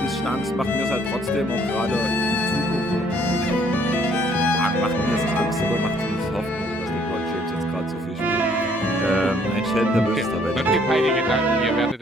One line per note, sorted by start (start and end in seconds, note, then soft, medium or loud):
0.00 0.02 D2 soft
0.00 0.63 D2 soft
0.00 0.15 G3 soft
0.00 1.91 G3 soft
0.00 0.63 A#3 soft
0.00 0.23 D4 soft
0.00 0.43 G5 medium
0.23 0.56 D4 soft
0.44 0.65 G3 soft
0.64 1.25 C#2 soft
0.64 3.14 A3 soft
0.64 1.03 E5 medium
0.85 1.18 E4 soft
1.06 1.40 G3 soft
1.06 1.14 A4 medium
1.26 1.87 C#2 soft
1.26 1.34 C#5 medium
1.47 1.81 E4 soft
1.47 1.60 E5 medium
1.58 1.69 F5 medium
1.68 1.89 G3 soft
1.68 1.89 G5 medium
1.87 2.49 D2 medium
1.87 4.36 F3 medium
1.87 2.90 A5 medium
2.10 2.43 F4 soft
2.31 2.63 F3 soft
2.51 3.10 D2 soft
2.70 3.03 F4 soft
2.91 3.12 F3 soft
3.11 3.71 D2 medium
3.11 4.98 B3 medium
3.11 3.52 F5 medium
3.31 3.64 F4 soft
3.51 3.84 B3 soft
3.51 3.74 B4 medium
3.73 4.32 D2 soft
3.73 3.94 D5 medium
3.92 4.25 F4 soft
3.92 4.05 E5 medium
4.03 4.12 F5 medium
4.13 4.34 B3 soft
4.13 4.33 G5 medium
4.33 4.94 E2 medium
4.33 6.25 E3 medium
4.33 4.74 G#5 medium
4.55 4.88 B3 soft
4.75 4.94 E4 soft
4.75 4.94 B4 soft
4.75 4.96 C5 medium
4.94 5.57 D2 medium
4.94 5.58 G#3 soft
4.94 5.18 D5 medium
5.16 5.51 B3 soft
5.16 5.26 E5 medium
5.27 5.31 F5 medium
5.36 5.57 E4 soft
5.36 5.57 G#4 soft
5.36 5.44 G#5 medium
5.56 6.20 C2 soft
5.56 6.88 A3 soft
5.56 5.98 E5 medium
5.80 6.14 A3 soft
5.98 6.20 E4 soft
5.98 6.18 A4 medium
5.98 6.20 A4 soft
6.18 6.26 B4 medium
6.22 6.86 D2 soft
6.22 6.87 F3 soft
6.40 6.78 A3 soft
6.40 6.87 A4 medium
6.66 6.86 F4 soft
6.66 6.86 A4 soft
6.86 7.53 E2 soft
6.86 7.96 E3 soft
6.86 7.98 B3 soft
6.86 7.97 G#4 medium
7.10 7.46 E4 soft
7.32 7.67 B3 soft
7.54 8.17 E2 soft
7.75 8.10 E4 soft
7.96 8.18 B3 soft
8.18 8.79 A1 soft
8.18 8.41 F4 medium
8.18 8.84 C5 soft
8.18 9.45 D5 medium
8.39 8.73 C4 soft
8.39 8.81 E4 medium
8.61 8.80 E4 soft
8.81 9.42 B1 soft
8.81 9.25 C#4 medium
8.81 9.47 C#5 soft
9.03 9.36 B3 soft
9.23 9.46 B3 medium
9.23 9.41 D4 soft
9.23 9.41 G#4 soft
9.43 10.62 C2 soft
9.43 10.46 A3 medium
9.43 9.64 C5 medium
9.43 9.67 C5 soft
9.63 9.97 A3 soft
9.63 9.86 B4 medium
9.63 9.87 D5 soft
9.84 10.03 E4 soft
9.84 10.03 C5 soft
9.84 10.07 E5 medium
10.03 10.23 E4 soft
10.03 10.25 A4 medium
10.03 10.23 C5 soft
10.03 10.66 D5 soft
10.24 10.58 C3 soft
10.24 10.43 G4 medium
10.43 10.64 E4 soft
10.43 10.65 A4 medium
10.43 10.64 C5 soft
10.63 11.26 C2 soft
10.63 10.74 A4 medium
10.63 11.25 C5 medium
10.63 11.29 C5 soft
10.87 11.20 C4 soft
10.87 11.09 G4 medium
11.07 11.26 E4 soft
11.07 11.30 F4 medium
11.07 11.26 E5 soft
11.25 11.86 D2 medium
11.25 11.70 E4 medium
11.25 11.86 B4 medium
11.25 11.88 B4 soft
11.47 11.80 B3 soft
11.69 11.91 D4 medium
11.69 11.87 F4 soft
11.69 11.87 D5 soft
11.87 11.92 C5 medium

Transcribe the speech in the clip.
bisschen Angst macht mir es halt trotzdem auch gerade in Zukunft oder macht mir es Angst oder macht es mir Hoffnung, dass LeBron James jetzt gerade so viel spielt? Ähm, ein Schelm, der Böses dabei denkt. Macht dir keine Gedanken, ihr werdet